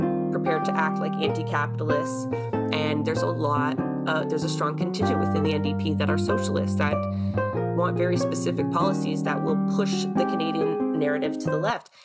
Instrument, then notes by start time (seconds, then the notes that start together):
hollow-body jazz guitar
Already playing: G4
0.00 D#3 G3 C4 F4
0.46 G4
0.62 G3
1.24 A#2 G#4
1.30 A#4
1.89 C3 C5
2.31 A#2 A#4
2.53 A2 A3 C4 D#4 A4
3.15 A#2 C5
3.57 C3
3.78 D3 F#3 C4 D#4
4.20 A4
4.42 D#3
4.81 F#3
5.00 G2 A#3 D4 F4 G4
5.36 A4
5.45 A#4
5.65 A#3
6.08 F4
6.28 G2 C5
6.91 G2 D5
7.34 G#2 C5
7.53 A#2 F3 G#4 A#4
7.96 G#4
8.15 C3
8.21 C#5
8.59 C#3
8.80 D#3 G3 C#4 F#4
9.25 G4
9.48 G3
9.93 F#4
10.15 G#3 C4 D#4 G4
10.61 G#4
10.80 C4
11.25 D#4
11.45 D#3 C5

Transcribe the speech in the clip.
prepared to act like anti capitalists. And there's a lot, uh, there's a strong contingent within the NDP that are socialists, that want very specific policies that will push the Canadian narrative to the left.